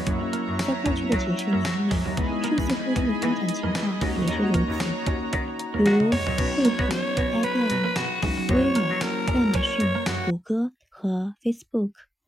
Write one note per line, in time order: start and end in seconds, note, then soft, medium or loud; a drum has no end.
0.00 2.13 F#4 medium
0.00 2.13 C#5 medium
0.06 0.15 F#2 loud
0.06 0.19 F#3 medium
0.06 0.18 F#3 medium
0.06 0.19 A#3 medium
0.06 0.19 C#4 medium
0.06 0.19 E4 loud
0.06 2.15 E5 medium
0.06 2.15 A#5 medium
0.06 kick loud
0.06 closed hi-hat medium
0.21 0.77 F#3 medium
0.21 0.77 A#3 medium
0.21 0.78 C#4 medium
0.21 0.78 E4 loud
0.21 muted clean electric guitar stroke soft
0.33 0.44 A#3 medium
0.33 closed hi-hat medium
0.48 0.56 F#2 medium
0.59 snare loud
0.59 closed hi-hat medium
0.59 tambourine medium
0.85 0.94 F#2 medium
0.85 1.77 F#3 medium
0.85 1.77 A#3 medium
0.85 0.97 C#4 medium
0.85 1.77 C#4 medium
0.85 1.78 E4 loud
0.85 kick medium
0.85 closed hi-hat medium
1.12 1.21 F#3 loud
1.12 1.23 C#4 medium
1.12 kick medium
1.12 closed hi-hat medium
1.26 muted clean electric guitar stroke soft
1.39 closed hi-hat medium
1.53 1.61 F#2 medium
1.53 1.62 A#3 medium
1.65 1.73 F#3 loud
1.65 muted clean electric guitar stroke soft
1.65 snare loud
1.65 closed hi-hat medium
1.65 tambourine medium
1.91 1.99 F#2 medium
1.91 2.02 G#3 medium
1.91 kick medium
1.91 open hi-hat medium
2.06 2.14 D#2 medium
2.06 2.15 F#3 medium
2.17 2.25 E2 loud
2.17 2.30 G#3 medium
2.17 2.29 G#3 medium
2.17 2.30 B3 medium
2.17 2.30 D#4 medium
2.17 2.30 E4 loud
2.17 3.99 G#4 medium
2.17 6.34 D#5 medium
2.17 3.99 G#5 medium
2.17 4.00 B5 medium
2.17 kick loud
2.17 closed hi-hat medium
2.31 2.87 G#3 loud
2.31 2.88 B3 medium
2.31 2.88 D#4 medium
2.31 2.88 E4 loud
2.31 muted clean electric guitar stroke soft
2.44 2.55 A#3 medium
2.44 closed hi-hat medium
2.58 2.66 E2 medium
2.58 kick medium
2.70 snare loud
2.70 closed hi-hat medium
2.70 tambourine medium
2.96 3.04 E2 medium
2.96 3.88 G#3 medium
2.96 3.88 B3 medium
2.96 3.08 B3 medium
2.96 3.88 D#4 medium
2.96 3.88 E4 medium
2.96 kick loud
2.96 closed hi-hat medium
3.22 3.31 E3 loud
3.22 3.34 B3 medium
3.22 closed hi-hat medium
3.37 muted clean electric guitar stroke soft
3.49 closed hi-hat medium
3.63 3.72 E2 medium
3.63 3.72 A#3 medium
3.75 3.83 E3 loud
3.75 muted clean electric guitar stroke soft
3.75 snare loud
3.75 closed hi-hat medium
3.75 tambourine medium
4.01 4.10 D#2 loud
4.01 4.13 G#3 medium
4.01 4.36 A#3 medium
4.01 4.36 C#4 medium
4.01 4.36 D#4 medium
4.01 6.36 F#4 medium
4.01 4.36 F#4 loud
4.01 6.36 C#5 medium
4.01 6.36 A#5 medium
4.01 kick loud
4.01 open hi-hat medium
4.16 4.24 C#2 medium
4.16 4.25 F#3 medium
4.28 4.36 D#2 loud
4.28 4.39 D#4 medium
4.28 closed hi-hat medium
4.42 4.98 A#3 medium
4.42 4.98 C#4 medium
4.42 4.99 D#4 medium
4.42 4.99 F#4 loud
4.42 muted clean electric guitar stroke soft
4.54 4.66 A#3 medium
4.54 kick medium
4.54 closed hi-hat medium
4.69 4.77 D#2 medium
4.80 snare loud
4.80 closed hi-hat medium
4.80 tambourine medium
5.06 5.15 D#2 medium
5.06 5.98 A#3 medium
5.06 5.98 C#4 medium
5.06 5.18 C#4 medium
5.06 5.98 D#4 medium
5.06 5.98 F#4 medium
5.06 kick medium
5.06 closed hi-hat medium
5.33 5.41 D#3 loud
5.33 5.45 C#4 medium
5.33 kick medium
5.33 closed hi-hat medium
5.48 muted clean electric guitar stroke soft
5.59 5.84 A#5 medium
5.59 closed hi-hat medium
5.74 5.82 D#2 medium
5.74 5.83 A#3 medium
5.86 5.94 D#3 loud
5.86 5.98 F#4 medium
5.86 5.99 F#5 medium
5.86 muted clean electric guitar stroke soft
5.86 snare medium
5.86 closed hi-hat medium
6.00 6.36 D#5 medium
6.00 high tom medium
6.12 6.20 D#2 medium
6.12 6.23 G#3 medium
6.12 6.87 C#5 loud
6.12 mid tom medium
6.12 open hi-hat medium
6.27 6.35 A#2 medium
6.27 6.36 F#3 medium
6.27 floor tom medium
6.38 6.46 B2 loud
6.38 6.84 F#3 medium
6.38 6.84 B3 medium
6.38 6.50 B3 medium
6.38 6.85 C#4 medium
6.38 6.85 D#4 medium
6.38 6.85 F#4 medium
6.38 kick loud
6.38 closed hi-hat medium
6.38 crash loud
6.53 muted clean electric guitar stroke soft
6.65 6.76 A#3 medium
6.65 closed hi-hat medium
6.79 6.87 B3 loud
6.79 kick medium
6.90 7.82 F#3 medium
6.90 7.82 B3 medium
6.90 7.82 C#4 medium
6.90 7.83 D#4 medium
6.90 7.83 F#4 medium
6.90 7.46 C#5 loud
6.90 snare loud
6.90 closed hi-hat loud
6.90 tambourine medium
7.17 7.25 B2 medium
7.17 7.29 B3 medium
7.17 kick medium
7.17 closed hi-hat medium
7.43 7.55 B3 medium
7.43 7.98 B4 loud
7.43 closed hi-hat medium
7.59 muted clean electric guitar stroke soft
7.70 7.78 B2 medium
7.70 closed hi-hat medium
7.84 7.93 A#3 medium
7.96 8.04 B2 loud
7.96 8.23 F#4 loud
7.96 muted clean electric guitar stroke soft
7.96 snare loud
7.96 closed hi-hat loud
7.96 tambourine medium
8.22 8.31 E2 medium
8.22 8.45 F#3 medium
8.22 8.34 G#3 medium
8.22 8.45 B3 medium
8.22 8.45 C#4 medium
8.22 8.46 D#4 medium
8.22 8.46 F#4 medium
8.22 8.52 F#4 medium
8.22 kick loud
8.22 open hi-hat medium
8.38 8.46 F#3 medium
8.48 8.57 F#2 loud
8.48 8.94 F#3 medium
8.48 8.60 F#3 medium
8.48 8.95 A#3 medium
8.48 8.95 C#4 medium
8.48 8.95 E4 medium
8.48 8.95 F#4 medium
8.48 9.04 C#5 loud
8.48 kick loud
8.48 closed hi-hat medium
8.64 muted clean electric guitar stroke soft
8.75 8.87 A#3 medium
8.75 closed hi-hat medium
8.90 8.98 F#3 loud
9.01 9.93 F#3 medium
9.01 9.93 A#3 medium
9.01 9.93 C#4 medium
9.01 9.93 E4 medium
9.01 9.93 F#4 medium
9.01 9.57 A#4 loud
9.01 snare loud
9.01 closed hi-hat loud
9.01 tambourine medium
9.28 9.36 F#2 medium
9.28 9.39 C#4 medium
9.28 kick loud
9.28 closed hi-hat medium
9.54 9.66 C#4 medium
9.54 10.09 C#5 loud
9.54 kick loud
9.54 closed hi-hat medium
9.69 muted clean electric guitar stroke soft
9.80 9.89 F#2 medium
9.80 closed hi-hat medium
9.95 10.04 A#3 medium
10.06 10.15 F#2 loud
10.06 10.31 F#4 loud
10.06 muted clean electric guitar stroke soft
10.06 snare loud
10.06 closed hi-hat medium
10.06 tambourine medium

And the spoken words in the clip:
在过去的几十年里，数字科技的发展情况也是如此。比如惠普、IBM、微软、亚马逊、谷歌和 Facebook，